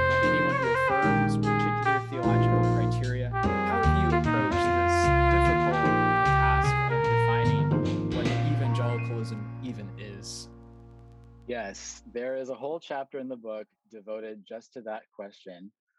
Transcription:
Already playing: upright bass F1, trumpet C5
0.09 snare
0.22 upright piano F3 A#3 D#4 G#4 C5, closed hi-hat
0.49 trumpet C#5, open hi-hat
0.58 trumpet C5
0.62 trumpet A#4, open hi-hat
0.75 trumpet C5
0.90 trumpet G4, muted upright bass stroke
1.02 upright bass A#1, upright piano D#3 G#3 C#4 G4 A#4, open hi-hat
1.43 trumpet G#4, closed hi-hat
1.82 trumpet G4, open hi-hat
2.12 trumpet F4
2.23 upright bass A#1, upright piano E3 A3 D4 G4 B4, open hi-hat
2.50 upright piano F3 A#3 D#4 G#4 C5
2.63 open hi-hat
3.03 closed hi-hat
3.33 trumpet G4
3.43 upright bass F2, upright piano G3 C4 F4 A#4 C#5, trumpet G#4, ride
3.72 trumpet G4
3.83 upright bass D#2, hi-hat pedal, ride
4.10 trumpet F4, ride
4.24 upright bass A#2, trumpet D#4, ride
4.38 upright bass G#2
4.50 upright bass F2, trumpet F4, snare
4.64 upright bass F2, ride
5.04 upright bass C#2, hi-hat pedal, ride
5.31 ride
5.44 upright bass D#2, hi-hat pedal, ride
5.58 snare
5.71 trumpet G4, snare
5.82 upright bass A#1, upright piano F3 A#3 D#4 G#4 C5, ride
6.24 upright bass C#2, hi-hat pedal, ride
6.63 upright bass C2, trumpet G#4, ride
6.90 trumpet A#4
7.04 upright bass A#1, ride
7.43 upright bass G1, hi-hat pedal, mid tom
7.58 mid tom
7.70 upright piano F3 A#3 D#4 G#4 C5, mid tom
7.83 upright bass G#1, snare
8.11 kick, crash
8.17 upright piano A#2 A#3
8.23 upright bass A#1, upright piano C#4 F4, snare, ride bell
8.29 upright piano F5
8.64 upright piano A#5
8.71 upright piano C#6
8.79 upright piano F6
8.88 upright piano C7
8.99 upright piano D#7

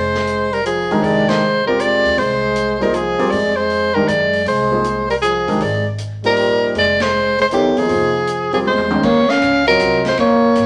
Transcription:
Already playing: upright bass F1, trombone G#3, soprano saxophone C5
0.14 snare
0.27 closed hi-hat
0.52 trombone G3, soprano saxophone A#4, open hi-hat
0.65 trombone F3, soprano saxophone G#4, closed hi-hat
0.91 grand piano D#3 G#3 D4 G4 A#4, open hi-hat
1.02 upright bass F1, trombone G#3, soprano saxophone D5, open hi-hat
1.28 trombone G#3, soprano saxophone C5, snare, ride
1.66 trombone G3, grand piano C4 F4 G4 A#4 D5, soprano saxophone A#4
1.79 trombone G#3, soprano saxophone D5, closed hi-hat
2.05 upright bass D#2, open hi-hat
2.17 upright bass C2, trombone G#3, soprano saxophone C5, open hi-hat
2.56 closed hi-hat
2.80 grand piano F3 A#3 D#4 G#4 C5, trombone G3, soprano saxophone A#4, open hi-hat
2.93 trombone F3, soprano saxophone G#4, closed hi-hat
3.18 grand piano G3 C4 F4 A#4 D5, muted upright bass stroke, open hi-hat
3.31 upright bass F2, trombone G#3, soprano saxophone D5, open hi-hat
3.56 trombone G#3, soprano saxophone C5
3.70 open hi-hat
3.94 grand piano D#3 G#3 D4 G4 A#4, trombone G3, soprano saxophone A#4
4.07 upright bass F#2, trombone G#3, soprano saxophone D5, closed hi-hat
4.33 open hi-hat
4.46 upright bass C2, trombone G#3, soprano saxophone C5, open hi-hat
4.71 grand piano F3 A#3 D#4 G#4 C5
4.84 closed hi-hat
5.09 trombone G3, soprano saxophone A#4, open hi-hat
5.22 trombone F3, soprano saxophone G#4, closed hi-hat
5.48 grand piano D#3 G#3 D4 G4 A#4, kick, open hi-hat
5.60 upright bass G#1, trombone G#3, soprano saxophone D5, open hi-hat
5.98 closed hi-hat
6.24 grand piano F3 A#3 D#4 G4 C5, trombone G3, soprano saxophone A#4, open hi-hat
6.37 open hi-hat
6.75 upright bass F1, trombone G#3, soprano saxophone D5, open hi-hat
7.00 trombone G#3, soprano saxophone C5, snare, ride
7.38 trombone G#3, soprano saxophone C5, open hi-hat
7.51 trombone D#3, grand piano F#3 B3 E4 A4 C#5, soprano saxophone G4, closed hi-hat
7.76 grand piano F3 A#3 D#4 G#4 C5, trombone F3, soprano saxophone G#4, muted upright bass stroke, open hi-hat
7.89 upright bass F1, open hi-hat
8.27 closed hi-hat
8.52 trombone F3, grand piano G3 C4 F4 A#4 D5, soprano saxophone G#4, open hi-hat
8.65 upright bass E2, trombone G#3, soprano saxophone C5, high tom
8.78 mid tom
8.90 grand piano D#3 G#3 C#4 F#4 C5, mid tom
9.02 upright bass D#2, trombone A#3, soprano saxophone C#5, kick, crash
9.28 trombone C#4, soprano saxophone F5, muted upright bass stroke, snare
9.42 upright bass C#2, hi-hat pedal, ride
9.66 grand piano F#3 C4 F4 A#4 D#5, trombone F#3, soprano saxophone A#4, ride
9.80 upright bass C2, hi-hat pedal, ride
10.05 trombone G#3, soprano saxophone C5, snare, ride
10.17 upright bass A#1, trombone A#3, soprano saxophone C#5, ride
10.55 upright bass G#1, hi-hat pedal, ride

